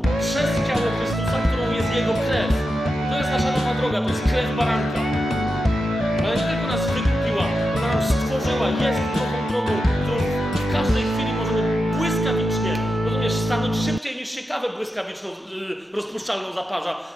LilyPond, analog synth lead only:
\new Staff \with { instrumentName = "Analog synth lead" } { \time 4/4 \key a \mixolydian \tempo 4 = 86 cis''4 cis''8 e''4 e''8 cis''8 d''8 | fis''2 r8 e''8 fis''4 | e''8 d''8 e''8 cis''8 cis''8 cis''8 e''8 cis''8 | b'8 a'4 a'8 b'4. a'8~ |
a'1 | }